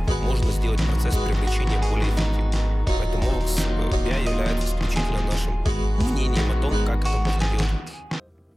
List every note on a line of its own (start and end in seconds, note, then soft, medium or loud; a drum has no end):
0.00 5.62 D#3 medium
0.08 0.80 G#1 loud
0.08 1.08 G#3 medium
0.08 2.84 G#3 medium
0.08 2.85 B3 medium
0.08 2.84 F#4 medium
0.08 1.09 F#4 medium
0.08 1.10 B4 medium
0.08 kick loud
0.08 open hi-hat medium
0.43 kick loud
0.43 open hi-hat medium
0.78 1.09 A#1 medium
0.78 snare loud
0.78 open hi-hat medium
1.12 2.84 G#1 medium
1.12 1.27 G#3 medium
1.12 1.28 F#4 medium
1.12 1.28 B4 medium
1.12 kick medium
1.12 open hi-hat medium
1.32 snare soft
1.47 1.79 F#4 loud
1.47 open hi-hat medium
1.67 snare medium
1.82 2.03 G#4 medium
1.82 open hi-hat medium
2.02 snare medium
2.17 2.84 D#4 medium
2.17 snare loud
2.17 open hi-hat medium
2.52 snare medium
2.52 open hi-hat medium
2.87 3.59 D#1 medium
2.87 5.63 F#3 medium
2.87 3.88 F#3 medium
2.87 5.63 A#3 medium
2.87 3.19 D#4 loud
2.87 3.88 D#4 medium
2.87 5.63 F4 medium
2.87 3.89 F4 medium
2.87 kick loud
2.87 open hi-hat medium
3.22 3.53 D#4 medium
3.22 kick medium
3.22 open hi-hat medium
3.41 closed hi-hat soft
3.57 3.88 F1 medium
3.57 4.23 D#4 medium
3.57 snare loud
3.57 open hi-hat medium
3.92 5.63 D#1 medium
3.92 4.06 F#3 medium
3.92 4.07 D#4 medium
3.92 4.07 F4 medium
3.92 kick medium
3.92 open hi-hat medium
4.11 snare medium
4.26 4.93 D#5 medium
4.26 open hi-hat medium
4.46 snare soft
4.61 open hi-hat medium
4.81 snare soft
4.96 5.66 G#4 medium
4.96 snare loud
4.96 open hi-hat medium
5.16 snare soft
5.31 snare soft
5.31 open hi-hat medium
5.66 6.38 G#1 medium
5.66 7.73 D#3 medium
5.66 6.67 G#3 medium
5.66 7.73 G#3 medium
5.66 7.73 B3 medium
5.66 7.73 F#4 medium
5.66 6.67 F#4 medium
5.66 6.68 B4 medium
5.66 kick loud
5.66 open hi-hat medium
6.00 kick medium
6.00 open hi-hat medium
6.36 6.67 A#1 medium
6.36 snare loud
6.36 open hi-hat medium
6.71 7.76 G#1 medium
6.71 6.85 G#3 medium
6.71 6.86 F#4 medium
6.71 6.86 B4 medium
7.05 7.37 F#4 loud
7.05 open hi-hat medium
7.25 snare medium
7.40 7.61 G#4 medium
7.40 snare medium
7.40 open hi-hat medium
7.59 snare loud
7.59 open hi-hat medium
8.11 snare medium